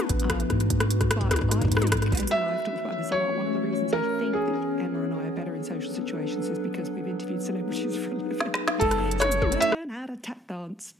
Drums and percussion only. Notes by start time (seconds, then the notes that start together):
0.09 kick, closed hi-hat
0.20 closed hi-hat
0.30 kick, cross-stick, closed hi-hat
0.40 closed hi-hat
0.50 kick, cross-stick, closed hi-hat
0.60 closed hi-hat
0.70 kick, closed hi-hat
0.80 cross-stick, closed hi-hat
0.91 closed hi-hat
1.01 kick, cross-stick, closed hi-hat
1.11 cross-stick, closed hi-hat
1.21 kick, closed hi-hat
1.31 cross-stick, closed hi-hat, high tom
1.33 cross-stick
1.36 cross-stick, closed hi-hat
1.39 kick, cross-stick
1.51 cross-stick, closed hi-hat
1.61 kick, closed hi-hat
1.65 kick
1.68 kick
1.72 kick, closed hi-hat
1.75 kick, cross-stick
1.78 kick, closed hi-hat, high tom
1.87 closed hi-hat
1.92 kick, cross-stick, closed hi-hat
1.97 closed hi-hat
2.02 cross-stick, closed hi-hat
2.12 kick, closed hi-hat
2.15 closed hi-hat
2.17 closed hi-hat
2.20 closed hi-hat
2.27 closed hi-hat
8.40 snare
8.54 snare
8.68 snare
8.81 kick, closed hi-hat
8.91 cross-stick, closed hi-hat
9.11 closed hi-hat
9.22 cross-stick, closed hi-hat
9.32 closed hi-hat, cabasa
9.42 kick, high tom
9.52 closed hi-hat
9.62 closed hi-hat